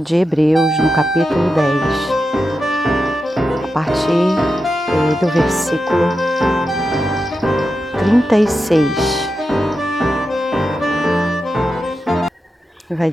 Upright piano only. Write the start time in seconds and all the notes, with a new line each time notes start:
0.78 C2 C3 D#3 G3 C4 G4
1.30 G1 G2 D#3 G3 C4 G4
1.81 C2 C3 D#3 G3 C4 G4
2.33 G1 G2 D#3 G3 C4 G4
2.84 C2 C3 D#3 G#3 C4 F4
3.36 C2 C3 D#3 G#3 C4 F4
3.87 C2 C3 D#3 G#3 C4 F4
4.37 C2 C3 D#3 G#3 C4 F4
4.88 F2 F3 A3 C4 A4
5.38 C2 C3 F3 A3 C4 A4
5.90 F2 F3 A3 C4 A4
6.41 C2 C3 F3 A3 C4 A4
6.72 E2
6.79 F2
6.85 F#2
6.92 G1 G2 D#3 G3 C4 G4
7.42 G1 G2 D#3 G3 C4 G4
7.94 G1 G2 D3 G3 B3 G4
8.45 D2 D3 G3 B3 G4
8.97 C2 C3 D#3 C4 D4 G4
9.49 G1 G2 D#3 C4 D4 G4
10.00 C2 C3 D#3 C4 D4 G4
10.52 G1 G2 D#3 C4 D4 G4
10.85 D2
10.91 D#2
10.98 E2
11.03 F2 F3 A3 C4 A4
11.54 C2 C3 F3 A3 C4 A4
12.06 F2 F3 A3 C4 A4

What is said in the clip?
de Hebreus, no capítulo 10, a partir eh, do versículo 36. Vai